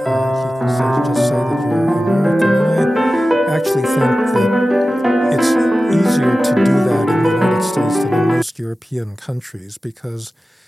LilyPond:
<<
  \new Staff \with { instrumentName = "Grand piano" } { \time 6/8 \key c \major \tempo 4. = 57 e''4. d''4. | c''16 c''8 g'16 a'8 b'8 g'8 a'8 | b'8 g'8 f'8 e'4. | d'16 e'16 fis'16 g'16 a'16 b'16 a'8. g'16 fis'16 e'16 | }
  \new Staff \with { instrumentName = "Grand piano" } { \clef bass \time 6/8 \key c \major c8. b,16 c16 d16 b,16 c16 d16 e16 f16 g16 | e16 g16 a16 b16 c'16 e'16 d'8. c'16 b16 a16 | g16 b16 d'16 c'16 b16 d'16 c'16 b16 a16 g16 b16 c'16 | b16 g8 d16 e8 fis8 d8 e8 | }
>>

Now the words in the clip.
Uh, he say just say that you're American, and I actually think that it's easier to do that in the United States than in most European countries because